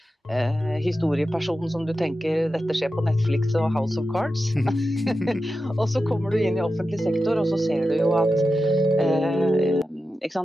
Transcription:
0.25 A2
0.60 F#4
0.93 E3
1.28 F#4
1.62 E3
1.94 F#4
2.27 E3
2.59 F#4
2.92 A2
3.25 F4
3.59 A3
3.91 F4
4.26 A2
4.61 C#4
4.96 A3
5.32 F4
5.64 A2
5.97 E3 E4 G#4
6.31 A3 E4 A4
6.67 E3
6.99 A3 E4 B4
7.06 E4 B4
7.13 E4 B4
7.21 E4 B4
7.29 E3 E4 B4
7.36 E4 B4
7.44 E4 B4
7.52 E4 B4
7.60 E4 B4
7.65 A3 B4
7.70 E4
7.76 E4 B4
7.83 E4 B4
7.90 B4
7.98 E3 A4 C#5
8.05 A4 C#5
8.11 A4 C#5
8.18 A4 C#5
8.25 C#5
8.29 D3 A4 C#5
8.38 A4 C#5
8.45 A4 C#5
8.52 A4 C#5
8.58 C#5
8.62 F#3 A4 C#5
8.70 A4 C#5
8.77 A4 C#5
8.84 A4 C#5
8.91 A4 C#5
9.00 C#4 G#4 B4
9.33 F#3 F#4 A4
9.41 F#4 A4
9.48 F#4 A4
9.55 F#4 A4
9.61 F#4 A4
9.66 C#4 A4
9.72 F#4 A4

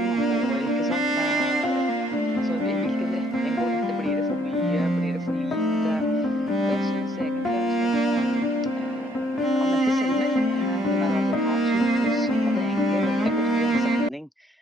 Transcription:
Already playing: A#3
0.18 D4
0.43 C4
0.66 D4
0.90 C4 D4
1.40 C4
1.63 C4 F4
1.88 A#3
2.11 A3 D4
2.36 C4
2.60 G3 D4
2.85 A3 C4
3.33 A#3 C4
3.57 F4
3.82 G3
4.05 D4
4.30 C4
4.53 F3 D4
4.79 C4
5.27 C4
5.51 A3 D#4
6.00 D4
6.24 C4
6.48 G3 D4
6.72 C4
7.20 C4
7.45 A#3 F4
7.93 D4
8.17 C4
8.42 D4
8.66 C4
9.15 C4
9.38 C4 D4
9.87 C4
10.11 D4
10.36 A3 C4
10.61 G3
10.84 D4
11.09 C4
11.33 A#3 D#4
11.81 C4
12.04 D4
12.29 A3 C4
12.54 G3
12.77 D4
13.02 C4
13.26 A#3 D#4
13.75 C4
13.99 D4

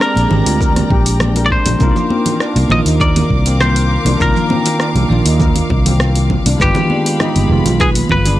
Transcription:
Already playing: G#3 C4 D4 G4 D5 G5 A#5
0.00 D4 A#4, cross-stick, shaker
0.16 A#1, open hi-hat, high conga, shaker
0.28 G#1 G#3 C4 D4, high bongo, low conga
0.33 G4
0.46 D2 F4, open hi-hat, shaker
0.61 A#4, kick, shaker
0.76 cross-stick, open hi-hat, high bongo, high conga, low conga, shaker
0.90 A#1 G4, kick
1.06 open hi-hat, shaker
1.20 D4, cross-stick, high conga, low conga, shaker
1.36 A#4, open hi-hat, high bongo, shaker
1.46 D5
1.50 D4 C5, kick
1.66 A#1, open hi-hat, high conga, low conga, shaker
1.79 C2 A#3 D4 D#4 A#4 F5 D6, kick, low conga, shaker
1.83 F4
1.96 high bongo, low conga, shaker
2.10 C4, high conga
2.26 open hi-hat, low conga, shaker
2.40 D4, cross-stick, shaker
2.56 C2, open hi-hat, high bongo, high conga, shaker
2.68 A#1 D#3 A#3 C5 D#5, low conga
2.72 F4
2.85 D#2 D#4, open hi-hat, shaker
3.00 A#4 D5, kick, high bongo, shaker
3.16 open hi-hat, high conga, low conga, shaker
3.30 C2, kick
3.46 C4, open hi-hat, shaker
3.60 C5, cross-stick, high bongo, high conga, low conga, shaker
3.76 open hi-hat, shaker
4.05 C2 D4, open hi-hat, high bongo, high conga, low conga, shaker
4.17 C2 D#3 A#3 D4 A#4, kick, shaker
4.22 F4 A#4
4.36 low conga, shaker
4.50 C4, high conga, low conga
4.66 open hi-hat, high bongo, shaker
4.80 D4, cross-stick, shaker
4.95 C2, open hi-hat, high conga, low conga, shaker
5.08 A#1 D#3 A#3 D5, high bongo
5.13 F4
5.25 D#2 D#4, open hi-hat, shaker
5.40 A#4, kick, low conga, shaker
5.56 open hi-hat, high conga, shaker
5.70 C2, kick, high bongo
5.86 C4, open hi-hat, low conga, shaker
6.00 cross-stick, high conga, shaker
6.16 open hi-hat, high bongo, shaker
6.30 kick, low conga
6.46 C2 D4, open hi-hat, high conga, shaker
6.58 G1 D#3 G#3 B3 B4 B5, kick, shaker
6.62 F4 G4
6.75 high bongo, low conga, shaker
6.90 D4, high conga
7.06 open hi-hat, shaker
7.20 D#4, cross-stick, high bongo, low conga, shaker
7.36 G1, open hi-hat, high conga, shaker
7.48 F1 D#3 G#3 B3
7.52 F4
7.65 B1 F4, open hi-hat, low conga, shaker
7.80 G#4 B4, kick, high bongo, shaker
7.95 open hi-hat, high conga, shaker
8.09 G1 B4, kick, low conga
8.25 D4, open hi-hat, high bongo, shaker

